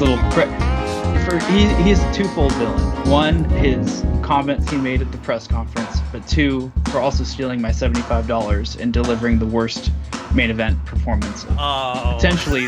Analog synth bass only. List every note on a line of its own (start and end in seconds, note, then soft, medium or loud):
0.22 0.29 A#1 medium
0.49 0.53 C2 soft
0.60 0.79 C2 medium
0.87 0.94 F2 soft
1.04 1.23 F2 loud
1.59 1.66 F2 medium
1.69 1.81 A#1 loud
1.86 1.93 A1 loud
1.96 2.08 A#1 loud
2.40 2.48 G#1 medium
2.68 2.72 A#1 medium
2.78 2.90 A#1 medium
3.05 3.17 D#2 loud
3.32 3.44 D#2 loud
3.50 3.57 A#1 medium
3.60 3.72 G#1 loud
3.77 3.84 G#2 loud
4.04 4.11 E1 loud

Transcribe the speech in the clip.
little pre- for he he's a twofold villain. One, his comments he made at the press conference, but two, for also stealing my seventy five dollars and delivering the worst main event performance of Oh. potentially